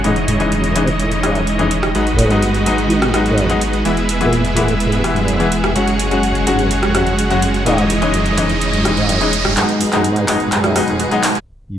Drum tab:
HH |xxxxxxxxxxxxxxxx|xxxxxxxxxxxxxxxx|xxxxxxxxxxxxxxxx|xxxxxxxxxxxxxxxx|
CP |----------------|----------------|----------------|----------------|
SD |----------r----r|---------rr-----|----------r----r|---------rr-----|

HH |xxxxxxxxxxxxxxxx|xxoxxxoxxxoxxxox|
CP |----------------|x--x--x-x-----x-|
SD |----------r----r|---------rr-----|